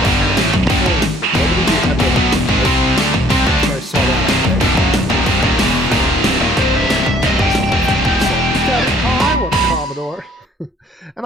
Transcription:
<<
  \new Staff \with { instrumentName = "Lead electric guitar" } { \time 4/4 \tempo 4 = 184 r1 | r1 | r1 | r1 |
r1 | c''8 e''4. dis''8 g''4.~ | g''2. r4 | b''8 r8 b''8 r2 r8 | }
  \new Staff \with { instrumentName = "Distorted electric guitar" } { \clef bass \time 4/4 <g, d g>4 <a, e a>8 <b,, fis,>8 <g, d g>8 <a, e a>8 r4 | <e, b, e>4 <eis, c eis>8 <e, b,>8 <e, b, e>8 <b, fis b>8 <e, b,>8 <gis, dis gis>8 | <c g c'>4 <d a d'>8 <e, b,>8 <c g c'>8 <d a d'>8 r4 | <b,, fis, b,>4 <c, g, c>8 <b,, fis,>8 <b,, fis, b,>8 <fis, cis fis>8 <b,, fis,>8 <dis, ais, dis>8 |
<c, g, c>8 <dis, ais, dis>8 <e, b, e>4 <dis, ais, dis>4 <c, g, c>8 <ees, bes, ees>8 | <c, g, c>4 <c, g, c>8 <c, g,>8 <c, g, c>8 <g, d g>8 <c, g,>8 <e, b, e>8 | <c, g, c>8 <e, b, e>8 <e, b, e>4 <e, b, e>4 <c, g, c>8 <e, b, e>8 | <b,, fis, b,>8 r8 <b,, fis, b,>8 r2 r8 | }
  \new Staff \with { instrumentName = "Distorted electric guitar" } { \clef bass \time 4/4 <g, d g>4 <a, e a>8 <b,, fis,>8 <g, d g>8 <a, e a>8 r4 | <e, b, e>4 <eis, c eis>8 <e, b,>8 <e, b, e>8 <b, fis b>8 <e, b,>8 <gis, dis gis>8 | <c g c'>4 <d a d'>8 <e, b,>8 <c g c'>8 <d a d'>8 r4 | <b,, fis, b,>4 <c, g, c>8 <b,, fis,>8 <b,, fis, b,>8 <fis, cis fis>8 <b,, fis,>8 <dis, ais, dis>8 |
<c, g, c>8 <dis, ais, dis>8 <e, b, e>4 <dis, ais, dis>4 <c, g, c>8 <ees, bes, ees>8 | <c, g, c>4 <c, g, c>8 <c, g,>8 <c, g, c>8 <g, d g>8 <c, g,>8 <e, b, e>8 | <c, g, c>8 <e, b, e>8 <e, b, e>4 <e, b, e>4 <c, g, c>8 <e, b, e>8 | <b,, fis, b,>8 r8 <b,, fis, b,>8 r2 r8 | }
  \new Staff \with { instrumentName = "Distorted electric guitar" } { \clef bass \time 4/4 <g, d g>4 <a, e a>8 <b,, fis,>8 <g, d g>8 <a, e a>8 r4 | <e, b, e>4 <eis, c eis>8 <e, b,>8 <e, b, e>8 <b, fis b>8 <e, b,>8 <gis, dis gis>8 | <c g c'>4 <d a d'>8 <e, b,>8 <c g c'>8 <d a d'>8 r4 | <b,, fis, b,>4 <c, g, c>8 <b,, fis,>8 <b,, fis, b,>8 <fis, cis fis>8 <b,, fis,>8 <dis, ais, dis>8 |
<c, g, c>8 <dis, ais, dis>8 <e, b, e>4 <dis, ais, dis>4 <c, g, c>8 <ees, bes, ees>8 | r1 | r1 | r1 | }
  \new Staff \with { instrumentName = "Fingered electric bass" } { \clef bass \time 4/4 g,,4 a,,8 b,,,8 g,,8 a,,8 r4 | e,,4 eis,,8 e,,8 e,,8 b,,8 e,,8 gis,,8 | c,4 d,8 e,,8 c,8 d,8 r4 | b,,,4 c,,8 b,,,8 b,,,8 fis,,8 b,,,8 dis,,8 |
c,,8 dis,,8 e,,4 dis,,4 c,,8 ees,,8 | c,,4 c,,8 c,,8 c,,8 g,,8 c,,8 e,,8 | c,,8 e,,8 e,,4 e,,4 c,,8 e,,8 | b,,,8 r8 b,,,8 r2 r8 | }
  \new DrumStaff \with { instrumentName = "Drums" } \drummode { \time 4/4 <cymc bd>4 <cymc sn>8 bd8 <cymc bd>8 bd8 <cymc sn>4 | <cymc bd>4 <cymc sn>8 bd8 <cymc bd>8 bd8 <cymc sn>8 bd8 | <cymc bd>4 <cymc sn>8 bd8 <cymc bd>8 bd8 <cymc sn>4 | <cymc bd>4 <cymc sn>8 bd8 <cymc bd>8 bd8 <cymc sn>8 bd8 |
<cymc bd>8 bd8 <cymc sn>4 <cymc bd>4 <cymc sn>8 tommh8 | <hho bd>4 <hho sn>8 bd8 <hho bd>8 bd8 <hho sn>8 bd8 | <hho bd>8 bd8 <hho sn>4 <hho sn>4 <hho bd>8 tomfh8 | <bd sn>4 <cymc bd>4 r4 r4 | }
>>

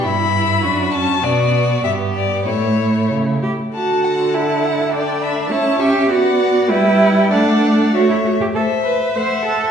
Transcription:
<<
  \new Staff \with { instrumentName = "Violin" } { \time 2/4 \key d \major \tempo 4 = 100 b''4. a''8 | d''4 e''8 d''8 | cis''4 r4 | fis''8 a''8 fis''8 a''8 |
g''8 b''8 a''8 cis'''8 | fis''4 g''4 | fis''4 e''8 r8 | \key a \dorian e''4 fis''4 | }
  \new Staff \with { instrumentName = "Violin" } { \time 2/4 \key d \major e'4 fis'4 | fis'4 g'4 | e'4. r8 | a''8 fis''8 a''8 fis''8 |
d''8 e''8 cis''8 e''8 | d''4 b'4 | d''4 cis''8 r8 | \key a \dorian c''4 e''4 | }
  \new Staff \with { instrumentName = "Cello" } { \time 2/4 \key d \major g,4 fis,4 | b,4 g,4 | a,4 cis8 g'8 | fis'4 e'4 |
d'4 e'8 g'8 | fis'4 e'4 | d'4 fis'16 e'16 fis'16 g'16 | \key a \dorian a'8 b'8 c''8 a'8 | }
  \new Staff \with { instrumentName = "Viola" } { \time 2/4 \key d \major e'4 d'8 cis'8 | b4 b4 | a4. r8 | d2~ |
d4 cis'4 | b4 g4 | a4 a8 r8 | \key a \dorian a4 a4 | }
>>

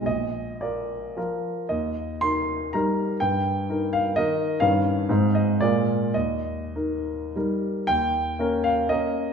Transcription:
\new Staff \with { instrumentName = "Grand piano" } { \time 3/4 \key ees \major \tempo 4 = 116 << { ees''4 d''4 r4 | ees''4 c'''4 bes''4 | g''4. f''8 ees''4 | f''4. ees''8 d''4 |
ees''2 r4 | g''4. f''8 ees''4 | } \\ { bes,,4 <f' bes'>4 <f f' bes'>4 | ees,4 <ees' bes'>4 <g ees' bes'>4 | g,4 <ees' bes'>4 <ees ees' bes'>4 | <g, ees des' bes'>4 <aes, aes c' c''>4 <bes, aes f' bes'>4 |
ees,4 <ees' bes'>4 <g ees' bes'>4 | ees,4 <bes des' bes'>4 <bes des' bes'>4 | } >> }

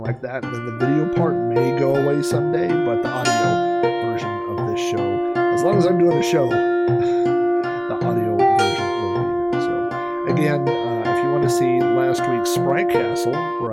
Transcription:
\new Staff \with { instrumentName = "Steel-string acoustic guitar" } { \time 12/8 \key bes \major \tempo 4. = 53 << { r8 d'8 f'4 bes'8 f'4 d'8 d'16 f'8. bes'8 f'8 | r8 d'8 f'4 bes'8 f'4 d'8 f'4 g'16 bes'16 f'8 | r8 d'8 f'4 bes'8 f'4 d'8 f'4 bes'8 f'8 | } \\ { bes,4 r8 f4 r8 bes,4 r8 f4 r8 | bes,4 r8 f4 r8 bes,4 r8 f4 r8 | bes,4 r8 f4 r8 bes,4 r8 f4 r8 | } >> }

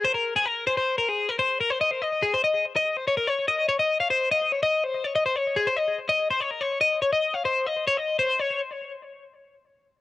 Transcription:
\new Staff \with { instrumentName = "Clean electric guitar" } { \time 4/4 \key des \major \tempo 4 = 144 c''16 bes'8 aes'16 bes'8 c''16 c''8 bes'16 aes'8 bes'16 c''8 bes'16 | c''16 ees''16 c''16 ees''8 aes'16 c''16 ees''8 r16 ees''8 c''16 des''16 bes'16 des''16~ | des''16 ees''8 des''16 ees''8 f''16 c''8 ees''8 des''16 ees''8 c''8 | des''16 ees''16 c''16 des''8 aes'16 c''16 ees''8 r16 ees''8 c''16 des''16 bes'16 des''16~ |
des''16 ees''8 des''16 ees''8 f''16 c''8 ees''8 des''16 ees''8 c''8 | des''8 r2. r8 | }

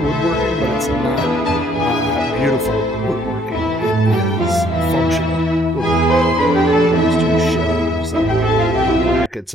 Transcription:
<<
  \new Staff \with { instrumentName = "Violin section" } { \time 2/4 \key a \minor \tempo 4 = 104 e''4. r8 | e''8 a''8 gis''8. e''16 | c''4 r4 | e'8 a'8 g'8 f'8 |
e'4. r8 | b'4 d''4 | e''4 e''8 r8 | e''2 | }
  \new Staff \with { instrumentName = "Violin section" } { \time 2/4 \key a \minor <a' c''>8 <a' c''>8 <f' b'>8 <f' b'>8 | <e' b'>8 <e' b'>8 <e' b'>8 <e' b'>8 | <e' c''>8 <e' c''>8 g'8 a'8 | e''8 a''8 g''8 f''8 |
e''4. r8 | gis''8 c'''8 b''16 g''16 a''8 | e''4. r8 | e''16 g''16 a''16 f''16 g''16 e''16 f''8 | }
  \new Staff \with { instrumentName = "Cello section" } { \time 2/4 \key a \minor a'8 b'8 a'4 | gis'4 gis'4 | a'4. r8 | e'8 a'8 g'8 f'8 |
e'4. r8 | gis'8 c''8 b'16 g'16 a'8 | e'4. r8 | e'16 g'16 a'16 f'16 g'16 e'16 f'8 | }
  \new Staff \with { instrumentName = "Viola section" } { \time 2/4 \key a \minor <a e'>8 <a e'>8 <b d'>8 <b d'>8 | <b d'>8 <b d'>8 <b d'>8 <b d'>8 | <a c'>8 <a c'>8 <a c'>8 <a c'>8 | e8 a8 g8 f8 |
e4. r8 | <e' gis'>4 <d' a'>4 | <c' a'>4 <b gis'>8 r8 | <c' a'>4 <c' g'>4 | }
  \new Staff \with { instrumentName = "Double bass section" } { \clef bass \time 2/4 \key a \minor c,8 c,8 d,8 d,8 | e,8 e,8 e,8 e,8 | a,,8 a,,8 a,,8 a,,8 | e,8 a,8 g,8 f,8 |
e,4. r8 | e,4 f,4 | e,4 e,8 r8 | a,,4 b,,4 | }
>>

